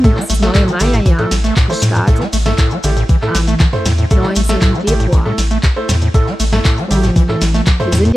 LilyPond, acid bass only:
\new Staff \with { instrumentName = "Acid bass" } { \clef bass \time 4/4 \key a \minor \tempo 4 = 118 a,16 a16 a16 a16 a,16 g16 d16 a,16 e16 a,16 r16 a16 a,16 e16 a,16 g,16 | a,16 a16 a16 a16 a,16 g16 d16 a,16 e16 a,16 r16 a16 a,16 r16 a,16 a,16 | a,16 a16 a16 a16 a,16 g16 d16 a,16 e16 a,16 r16 a16 a,16 r16 a,16 a,16 | a,16 a16 a16 a16 a,16 g16 d16 a,16 e16 a,16 r16 a16 a,16 r16 a,16 a,16 | }